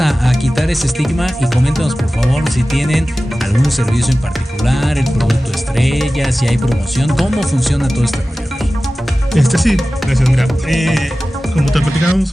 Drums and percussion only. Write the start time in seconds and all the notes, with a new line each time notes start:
0.10 kick
0.24 low conga
0.34 closed hi-hat, high conga, claves
0.58 finger snap, kick
0.81 closed hi-hat
0.95 claves
1.05 kick, high conga
1.28 closed hi-hat
1.52 finger snap, kick, claves
1.76 closed hi-hat, high conga
1.99 kick
2.13 claves
2.23 cross-stick, closed hi-hat
2.46 finger snap, kick, high conga
2.70 closed hi-hat, claves
2.84 low conga
2.94 kick
3.17 closed hi-hat, high conga, low conga
3.31 claves
3.41 finger snap, kick
3.55 cross-stick
3.65 closed hi-hat
3.88 kick, high conga, claves
4.02 low conga
4.12 closed hi-hat
4.35 finger snap, kick
4.49 claves
4.59 closed hi-hat, high conga
4.83 kick
4.97 claves
5.06 closed hi-hat, high conga
5.30 finger snap, kick
5.53 closed hi-hat, claves
5.77 kick, high conga
6.01 cross-stick, closed hi-hat
6.15 claves
6.24 finger snap, kick
6.48 closed hi-hat, high conga
6.62 low conga
6.72 kick, claves
6.95 closed hi-hat, low conga
7.19 finger snap, kick, high conga
7.33 cross-stick, claves
7.43 closed hi-hat
7.66 kick
7.80 low conga
7.90 closed hi-hat, high conga, claves
8.13 finger snap, kick
8.37 closed hi-hat
8.51 claves
8.61 kick, high conga
8.84 closed hi-hat
9.08 finger snap, kick, claves
9.32 closed hi-hat, high conga
9.55 kick
9.69 claves
9.79 cross-stick, closed hi-hat
10.02 finger snap, kick, high conga
10.26 closed hi-hat, claves
10.40 low conga
10.50 kick
10.73 closed hi-hat, high conga, low conga
10.87 claves
10.97 finger snap, kick
11.11 cross-stick
11.20 closed hi-hat
11.44 kick, high conga, claves
11.58 low conga
11.68 closed hi-hat